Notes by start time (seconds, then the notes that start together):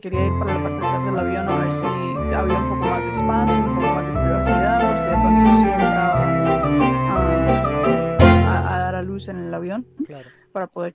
0.13 F2 C3 C5
0.47 D3 F3 F4 A4 D5
0.82 C3 F3 F4 A4 C5
1.14 F2 F3 F5
1.47 D3 F3 F4 A4 D5
1.82 C3 F3 F4 A4 C5
2.15 D2 D3 D5
2.48 C3 F3 F4 A4 C5
2.82 A#2 F3 F4 A4 A#4
3.16 D2 A2 A4
3.47 F3 F4 A4
3.65 C3 C5
3.80 D3 F3 F4 A4 D5
4.14 C2 C3 E3 E5
4.45 F3 A3 C4 A4 F5
4.79 E3 A3 C4 A4 E5
5.13 A#1 A3 A5
5.45 A#3 D4 G4
5.63 G3 G5
5.79 F3 A#3 D4 G4 F5
6.13 C2 E3 E5
6.46 A#3 C4 G4
6.63 D3 D5
6.80 C3 A#3 C4 G4 C5
7.14 C2 E3 E5
7.47 A#3 C4 G4
7.65 D3 D5
7.83 E3 A#3 C4 G4 E5
8.19 F2 F3 A3 C4 F4 F5